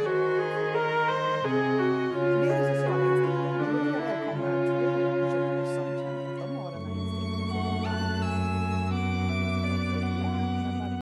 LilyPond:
<<
  \new Staff \with { instrumentName = "Violin" } { \time 3/4 \key fis \minor \tempo 4 = 84 gis''4 fis''4 gis''4 | gis''2 fis''4 | gis''4 gis''8 a''8 b''8 cis'''8 | cis'''4. fis'''8 e'''4 |
d'''2~ d'''8 r8 | }
  \new Staff \with { instrumentName = "Violin" } { \time 3/4 \key fis \minor bis'4 dis''4 dis''4 | cis''4 b'4 a'4 | cis''2~ cis''8 r8 | r4 fis''8 a''8 gis''4 |
fis''8 e''8 d''8 fis''4. | }
  \new Staff \with { instrumentName = "Viola" } { \time 3/4 \key fis \minor fis'8 gis'8 ais'8 bis'8 gis'8 fis'8 | eis'8 gis'8 fis'8 eis'8 d'8 e'8 | eis'2~ eis'8 r8 | a2. |
b2. | }
  \new Staff \with { instrumentName = "Cello" } { \clef bass \time 3/4 \key fis \minor dis2 bis,4 | cis2 d4 | cis2~ cis8 r8 | fis,2.~ |
fis,2. | }
>>